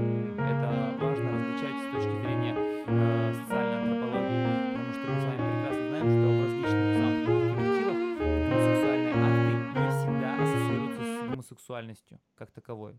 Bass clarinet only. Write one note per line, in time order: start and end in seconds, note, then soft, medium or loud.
0.00 0.23 A#2 medium
0.38 0.86 C#3 medium
1.00 1.12 D#3 medium
1.16 1.40 A#2 medium
1.94 2.27 G#2 medium
2.25 2.49 A#2 medium
2.88 3.36 A#2 loud
3.51 3.98 G3 medium
4.13 4.25 G3 medium
4.29 4.53 A#2 medium
5.07 5.40 C#3 medium
5.38 5.62 A#2 medium
6.01 6.49 A#2 loud
6.64 7.11 G#2 medium
7.26 7.38 A#2 medium
7.41 7.65 A#2 medium
8.19 8.53 D#2 medium
8.51 8.75 A#2 medium
9.13 9.61 A#2 loud
9.75 10.23 C#3 medium
10.38 10.50 D#3 medium
10.53 10.77 A#2 medium